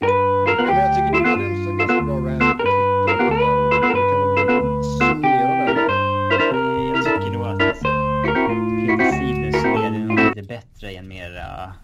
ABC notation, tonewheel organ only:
X:1
M:4/4
L:1/16
Q:"Swing" 1/4=93
K:Gmix
V:1 name="Tonewheel organ"
z2 [FA] [B,FB] z2 [FA] [B,FA] z2 [FA] [B,FA] z2 [B,FA] z | z2 [FA] [B,FG] z2 [FA] [B,FA] z2 [FA] [B,FA] z2 [B,FA] z | z2 [E_B] [DEB] z2 [EB] [DEB] z2 [EB] [DEA] z2 [DEB] z | z2 [E^F] [CEF] z2 [EF] [CEF] z2 [EF] [CEF] z2 [CEA] z |]
V:2 name="Tonewheel organ" clef=bass
G,,4 D,,4 G,,4 D,,4 | G,,4 D,,4 G,,4 D,,4 | C,4 G,,4 C,4 G,,4 | D,,4 A,,4 D,,4 A,,4 |]